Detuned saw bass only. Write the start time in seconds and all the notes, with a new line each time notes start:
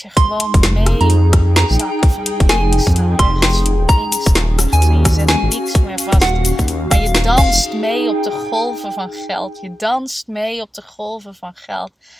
0.54 F1
1.01 F2
1.70 A#1
2.40 F1
2.87 F2
3.19 F1
3.80 D#1
4.26 D#1
4.73 D#2
5.43 G#1
6.12 D#1
6.59 D#2
6.91 D#1
7.38 F1